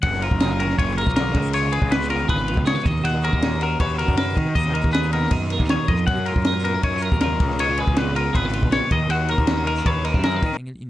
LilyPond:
<<
  \new Staff \with { instrumentName = "Clean electric guitar" } { \time 4/4 \key fis \major \tempo 4 = 158 fis''8 ais'4 ais'8 cis''8 ais'8 ais'4 | cis''8 gis'8 b'8 ais'8 b'4 cis''8 dis''8 | fis''8 ais'4 ais'8 cis''8 ais'8 ais'4 | dis''8 ais'8 b'8 ais'8 r4 cis''8 dis''8 |
fis''8 ais'4 ais'8 cis''8 ais'8 ais'4 | cis''8 gis'8 b'8 ais'8 b'4 cis''8 dis''8 | fis''8 ais'4 ais'8 cis''8 ais'8 ais'4 | }
  \new Staff \with { instrumentName = "Clean electric guitar" } { \time 4/4 \key fis \major << { r8 eis'8 gis'16 ais'16 cis'8 eis'8 ais'8 eis'8 r8 | eis'8 b'8 b8 eis'8 gis'16 b'16 eis'8 gis'16 b'16 r8 | fis'8 gis'16 ais'16 cis'8 fis'8 b'8 fis'8 b'8 r8 | r8 dis'8 gis'8 b8 dis'8 ais'4. |
r8 eis'8 ais'8 b16 cis'16 dis'16 eis'16 ais'8 eis'8 r8 | dis'16 eis'16 b'8 b8 eis'8 gis'16 b'16 eis'8 b'8 r8 | fis'8 ais'8 b16 cis'16 dis'16 fis'16 b'8 dis'16 fis'16 gis'16 b'16 r8 | } \\ { fis,2.~ fis,8 cis8~ | cis2.~ cis8 dis8~ | dis2.~ dis8 dis8 | dis2. dis8 eis8 |
fis,2.~ fis,8 cis8~ | cis2.~ cis8 dis8~ | dis2.~ dis8 dis8 | } >> }
  \new Staff \with { instrumentName = "Picked electric bass" } { \clef bass \time 4/4 \key fis \major fis,,8. fis,,4~ fis,,16 fis,,8. b,,8. cis,8~ | cis,8. cis,4~ cis,16 gis,,8. cis,8 r16 dis,8 | dis,8. dis,4~ dis,16 dis,8. fis,8. dis8 | dis,8. dis,4~ dis,16 fis,8. dis,8 r16 eis,8 |
fis,8. fis,4~ fis,16 fis,8. dis,8. cis,8~ | cis,8. cis,4~ cis,16 gis,,8. ais,,8 r16 dis,8 | dis,8. dis,4~ dis,16 dis,8. fis,8. dis8 | }
  \new DrumStaff \with { instrumentName = "Drums" } \drummode { \time 4/4 <bd cymr>16 sn16 cymr16 bd16 <cymr sn>8 cymr16 sn16 <bd cymr>8 cymr16 bd16 <cymr sn>8 <bd cymr>8 | cymr8 cymr16 bd16 <cymr sn>8 cymr8 <bd cymr>8 cymr16 bd16 <cymr sn>8 <bd cymr>8 | cymr8 cymr16 bd16 <cymr sn>8 cymr8 <bd cymr>8 cymr16 bd16 <cymr sn>8 <bd cymr>8 | <bd cymr>16 sn16 cymr16 bd16 <cymr sn>8 cymr16 sn16 <bd cymr>8 cymr16 bd16 <cymr sn>8 <bd cymr>8 |
<bd cymr>8 cymr16 bd16 <cymr sn>8 cymr8 <bd cymr>8 cymr16 bd16 <cymr sn>8 <bd cymr>16 sn16 | cymr8 cymr16 bd16 <cymr sn>8 cymr8 <bd cymr>8 cymr16 bd16 <cymr sn>8 <bd cymr>8 | cymr8 cymr16 bd16 <cymr sn>8 cymr8 <bd cymr>8 cymr16 bd16 <cymr sn>8 <bd cymr>16 sn16 | }
>>